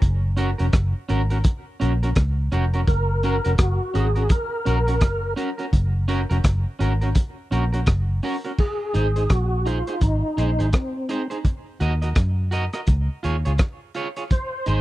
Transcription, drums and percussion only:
0.02 kick medium
0.02 closed hi-hat medium
0.37 closed hi-hat medium
0.59 closed hi-hat medium
0.73 kick loud
0.73 cross-stick medium
0.73 closed hi-hat medium
1.09 closed hi-hat medium
1.30 closed hi-hat soft
1.44 kick loud
1.44 closed hi-hat medium
1.81 closed hi-hat medium
2.03 closed hi-hat medium
2.16 kick loud
2.16 cross-stick loud
2.16 closed hi-hat loud
2.52 closed hi-hat medium
2.73 closed hi-hat soft
2.87 kick loud
2.87 closed hi-hat medium
3.23 closed hi-hat medium
3.45 closed hi-hat medium
3.58 kick loud
3.58 cross-stick loud
3.58 closed hi-hat medium
3.95 closed hi-hat medium
4.16 closed hi-hat soft
4.29 kick loud
4.29 closed hi-hat medium
4.66 closed hi-hat medium
4.88 closed hi-hat medium
5.01 kick loud
5.01 cross-stick loud
5.01 closed hi-hat medium
5.37 closed hi-hat medium
5.59 closed hi-hat soft
5.73 kick loud
5.73 closed hi-hat medium
6.08 closed hi-hat medium
6.31 closed hi-hat medium
6.44 kick loud
6.44 cross-stick loud
6.44 closed hi-hat medium
6.80 closed hi-hat medium
7.01 closed hi-hat soft
7.15 kick loud
7.15 closed hi-hat loud
7.52 closed hi-hat medium
7.74 closed hi-hat medium
7.86 kick loud
7.86 cross-stick loud
7.86 closed hi-hat medium
8.23 open hi-hat medium
8.45 closed hi-hat soft
8.58 kick loud
8.58 crash medium
8.94 closed hi-hat medium
9.16 closed hi-hat medium
9.30 kick medium
9.30 cross-stick loud
9.30 closed hi-hat medium
9.66 closed hi-hat medium
9.87 closed hi-hat soft
10.01 kick loud
10.01 closed hi-hat medium
10.38 closed hi-hat medium
10.60 closed hi-hat medium
10.73 kick loud
10.73 cross-stick loud
10.73 closed hi-hat medium
11.09 closed hi-hat medium
11.31 closed hi-hat soft
11.45 kick loud
11.45 closed hi-hat medium
11.80 closed hi-hat medium
12.02 closed hi-hat medium
12.15 kick loud
12.15 cross-stick loud
12.15 closed hi-hat medium
12.52 closed hi-hat medium
12.73 cross-stick medium
12.73 closed hi-hat soft
12.87 kick loud
12.87 closed hi-hat medium
13.24 closed hi-hat medium
13.45 closed hi-hat medium
13.58 kick loud
13.58 cross-stick loud
13.58 closed hi-hat medium
13.95 closed hi-hat medium
14.16 closed hi-hat medium
14.30 kick loud
14.30 closed hi-hat medium
14.66 closed hi-hat medium

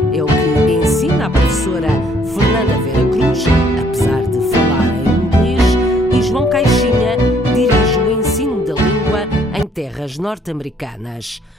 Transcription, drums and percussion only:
0.02 taiko low-mid soft
0.56 taiko low-mid medium
1.35 taiko loud
1.88 taiko low-mid medium
2.15 taiko low-mid soft
2.68 taiko low-mid medium
3.47 taiko medium
4.00 taiko low-mid medium
4.27 taiko low-mid soft
4.80 taiko high medium
5.06 taiko high medium
5.33 taiko low medium
5.59 taiko medium
6.12 taiko low-mid medium
6.39 taiko low-mid soft
6.92 taiko low-mid medium
7.72 taiko medium

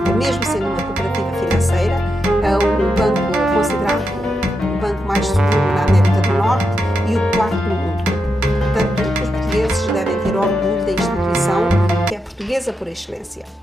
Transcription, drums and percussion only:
0.05 high conga medium
0.05 high timbale medium
0.05 low timbale medium
0.25 high timbale medium
0.42 high conga soft
0.42 high timbale medium
0.60 high conga soft
0.78 high conga medium
0.78 high timbale medium
0.96 high conga soft
0.96 high timbale medium
1.15 high conga soft
1.15 high timbale medium
1.33 high conga soft
1.50 high conga medium
1.50 high timbale medium
1.50 low timbale medium
1.87 high conga soft
2.06 high conga soft
2.24 high conga medium
2.24 high timbale medium
2.42 high conga soft
2.61 high conga soft
2.61 high timbale medium
2.79 high conga soft
2.96 high conga medium
2.96 high timbale medium
2.96 low timbale medium
3.14 high conga medium
3.14 high timbale medium
3.32 high conga soft
3.32 high timbale medium
3.51 high conga soft
3.70 high conga medium
3.70 high timbale medium
3.88 high conga soft
3.88 high timbale medium
4.07 high conga soft
4.07 high timbale medium
4.25 high conga soft
4.43 high conga medium
4.43 high timbale medium
4.62 high conga medium
4.80 high conga soft
4.98 high conga soft
5.15 high conga medium
5.15 high timbale medium
5.34 high conga soft
5.52 high conga soft
5.52 low conga medium
5.52 high timbale medium
5.70 high conga soft
5.70 low conga medium
5.88 high conga medium
5.88 high timbale medium
5.88 low timbale medium
6.05 high conga medium
6.05 high timbale medium
6.24 high conga soft
6.24 high timbale loud
6.42 high conga soft
6.60 high conga medium
6.60 high timbale medium
6.78 high conga soft
6.78 high timbale medium
6.96 high conga soft
6.96 high timbale medium
7.16 high conga soft
7.33 high conga medium
7.33 high timbale medium
7.33 low timbale medium
7.52 high conga medium
7.70 high conga soft
7.89 high conga soft
8.06 high conga medium
8.06 high timbale medium
8.25 high conga soft
8.42 high conga soft
8.42 low conga medium
8.42 high timbale medium
8.61 high conga soft
8.61 low conga medium
8.79 high conga medium
8.79 high timbale medium
8.79 low timbale medium
8.97 high conga medium
8.97 high timbale medium
9.16 high conga soft
9.16 high timbale medium
9.35 high conga soft
9.52 high conga medium
9.52 high timbale medium
9.70 high conga soft
9.70 high timbale medium
9.89 high conga soft
9.89 high timbale medium
10.06 high conga soft
10.06 high timbale medium
10.25 high conga medium
10.25 low timbale medium
10.42 low timbale medium
10.62 high conga soft
10.80 high conga soft
10.98 high conga medium
10.98 high timbale medium
11.17 high conga soft
11.35 high conga soft
11.35 low conga medium
11.35 high timbale medium
11.53 high conga soft
11.71 high conga medium
11.71 high timbale medium
11.71 low timbale medium
11.89 high timbale medium
12.07 high timbale medium

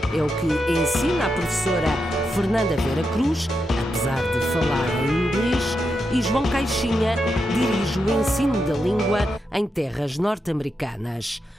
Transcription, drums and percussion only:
0.03 kick loud
0.03 cross-stick loud
0.03 closed hi-hat medium
0.03 cabasa medium
0.29 closed hi-hat medium
0.29 cabasa loud
0.49 closed hi-hat medium
0.49 cabasa soft
0.74 closed hi-hat medium
0.74 cabasa medium
0.95 kick loud
0.95 snare loud
0.95 closed hi-hat medium
0.95 cabasa medium
1.08 snare medium
1.21 closed hi-hat medium
1.21 cabasa medium
1.39 closed hi-hat medium
1.39 cabasa medium
1.66 closed hi-hat medium
1.66 cabasa medium
1.86 kick loud
1.86 snare loud
1.86 closed hi-hat medium
1.86 cabasa medium
2.11 closed hi-hat medium
2.11 cabasa loud
2.32 closed hi-hat medium
2.32 cabasa medium
2.58 closed hi-hat medium
2.58 cabasa medium
2.78 kick loud
2.78 snare loud
2.78 closed hi-hat medium
2.78 cabasa medium
3.04 closed hi-hat medium
3.04 cabasa medium
3.22 closed hi-hat medium
3.22 cabasa medium
3.49 closed hi-hat medium
3.49 cabasa medium
3.69 kick loud
3.69 snare loud
3.69 closed hi-hat medium
3.69 cabasa medium
3.95 closed hi-hat medium
3.95 cabasa loud
4.16 closed hi-hat medium
4.16 cabasa medium
4.41 closed hi-hat medium
4.41 cabasa medium
4.61 kick loud
4.61 snare loud
4.61 closed hi-hat medium
4.61 cabasa medium
4.74 snare medium
4.87 closed hi-hat medium
4.87 cabasa medium
5.06 closed hi-hat medium
5.06 cabasa medium
5.32 closed hi-hat medium
5.32 cabasa medium
5.52 kick loud
5.52 snare loud
5.52 closed hi-hat medium
5.52 cabasa soft
5.78 closed hi-hat medium
5.78 cabasa loud
5.98 closed hi-hat medium
5.98 cabasa soft
6.23 closed hi-hat medium
6.23 cabasa medium
6.44 kick loud
6.44 snare loud
6.44 closed hi-hat medium
6.44 cabasa medium
6.70 closed hi-hat medium
6.70 cabasa medium
6.89 snare medium
6.89 cabasa medium
7.16 cabasa medium
7.26 snare medium
7.36 kick loud
7.36 snare medium
7.36 cabasa medium
7.49 snare medium
7.61 snare loud
7.61 cabasa medium
7.71 snare medium
7.82 closed hi-hat medium
8.08 closed hi-hat medium
8.27 kick loud
8.27 cross-stick loud
8.27 closed hi-hat medium
8.54 closed hi-hat medium
8.74 closed hi-hat medium
8.99 cross-stick medium
8.99 closed hi-hat medium
9.19 kick loud
9.19 cross-stick loud
9.19 closed hi-hat medium

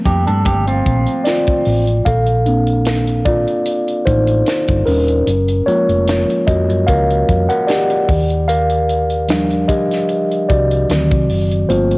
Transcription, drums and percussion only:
0.06 kick medium
0.06 closed hi-hat medium
0.27 closed hi-hat soft
0.45 kick medium
0.45 closed hi-hat medium
0.68 closed hi-hat soft
0.86 kick medium
0.86 closed hi-hat medium
1.07 closed hi-hat medium
1.25 snare medium
1.25 closed hi-hat medium
1.47 kick medium
1.47 closed hi-hat soft
1.65 open hi-hat medium
1.87 closed hi-hat medium
2.06 kick loud
2.06 closed hi-hat medium
2.26 closed hi-hat medium
2.46 closed hi-hat medium
2.67 closed hi-hat soft
2.85 snare loud
2.85 closed hi-hat medium
3.08 closed hi-hat medium
3.26 kick medium
3.26 closed hi-hat medium
3.48 closed hi-hat soft
3.66 closed hi-hat medium
3.88 closed hi-hat soft
4.07 kick medium
4.07 closed hi-hat medium
4.27 closed hi-hat medium
4.46 snare medium
4.46 closed hi-hat medium
4.68 kick medium
4.68 closed hi-hat soft
4.87 open hi-hat medium
5.08 closed hi-hat medium
5.27 closed hi-hat medium
5.48 closed hi-hat soft
5.68 closed hi-hat medium
5.89 closed hi-hat soft
6.08 snare loud
6.08 closed hi-hat medium
6.30 closed hi-hat medium
6.48 kick medium
6.48 closed hi-hat medium
6.70 closed hi-hat soft
6.88 kick medium
6.88 closed hi-hat medium
7.11 closed hi-hat soft
7.29 kick medium
7.29 closed hi-hat medium
7.50 closed hi-hat medium
7.68 snare medium
7.68 closed hi-hat medium
7.90 closed hi-hat soft
8.09 kick loud
8.09 open hi-hat medium
8.30 closed hi-hat medium
8.49 closed hi-hat medium
8.70 closed hi-hat medium
8.89 closed hi-hat medium
9.10 closed hi-hat soft
9.29 snare loud
9.29 closed hi-hat medium
9.51 closed hi-hat medium
9.69 kick medium
9.69 closed hi-hat medium
9.91 snare soft
9.91 closed hi-hat soft
10.09 closed hi-hat medium
10.32 closed hi-hat soft
10.50 kick medium
10.50 closed hi-hat medium
10.71 closed hi-hat medium
10.90 snare medium
10.90 closed hi-hat medium
11.11 kick medium
11.11 closed hi-hat medium
11.30 open hi-hat medium
11.51 closed hi-hat medium
11.70 closed hi-hat medium
11.91 closed hi-hat soft

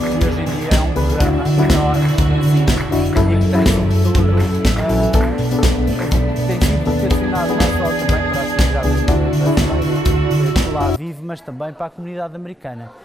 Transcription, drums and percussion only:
0.11 closed hi-hat soft
0.21 kick loud
0.21 closed hi-hat medium
0.46 open hi-hat medium
0.61 closed hi-hat soft
0.71 kick loud
0.71 snare loud
0.71 closed hi-hat medium
0.96 open hi-hat medium
1.10 closed hi-hat soft
1.20 kick loud
1.20 closed hi-hat medium
1.45 open hi-hat medium
1.58 closed hi-hat soft
1.70 kick loud
1.70 snare loud
1.70 closed hi-hat medium
1.94 open hi-hat medium
2.08 closed hi-hat soft
2.18 kick loud
2.18 closed hi-hat medium
2.43 open hi-hat medium
2.57 closed hi-hat soft
2.67 kick loud
2.67 snare medium
2.67 closed hi-hat medium
2.92 open hi-hat medium
3.06 closed hi-hat soft
3.17 kick loud
3.17 closed hi-hat soft
3.41 open hi-hat medium
3.54 closed hi-hat soft
3.66 kick loud
3.66 snare loud
3.66 closed hi-hat medium
3.91 open hi-hat medium
4.05 closed hi-hat soft
4.15 kick loud
4.15 closed hi-hat medium
4.40 open hi-hat medium
4.55 closed hi-hat soft
4.65 kick loud
4.65 snare medium
4.65 closed hi-hat medium
4.89 open hi-hat medium
5.03 closed hi-hat soft
5.13 kick loud
5.13 closed hi-hat medium
5.38 open hi-hat medium
5.51 closed hi-hat soft
5.63 kick loud
5.63 snare loud
5.63 closed hi-hat medium
5.87 open hi-hat medium
6.02 closed hi-hat soft
6.11 kick loud
6.11 closed hi-hat medium
6.36 open hi-hat medium
6.51 closed hi-hat soft
6.61 kick loud
6.61 snare medium
6.61 closed hi-hat medium
6.85 open hi-hat medium
6.99 closed hi-hat soft
7.10 kick loud
7.10 closed hi-hat medium
7.35 open hi-hat medium
7.49 closed hi-hat soft
7.60 kick loud
7.60 snare loud
7.60 closed hi-hat medium
7.85 open hi-hat medium
7.99 closed hi-hat soft
8.09 kick loud
8.09 closed hi-hat medium
8.33 open hi-hat medium
8.48 closed hi-hat soft
8.59 kick medium
8.59 snare medium
8.59 closed hi-hat medium
8.83 open hi-hat medium
8.97 closed hi-hat soft
9.08 kick loud
9.08 closed hi-hat medium
9.33 open hi-hat medium
9.46 closed hi-hat soft
9.57 kick loud
9.57 snare loud
9.57 closed hi-hat medium
9.82 open hi-hat medium
9.96 closed hi-hat soft
10.05 kick loud
10.05 closed hi-hat medium
10.31 open hi-hat medium
10.46 closed hi-hat soft
10.56 kick loud
10.56 snare medium
10.56 closed hi-hat medium
10.81 open hi-hat medium

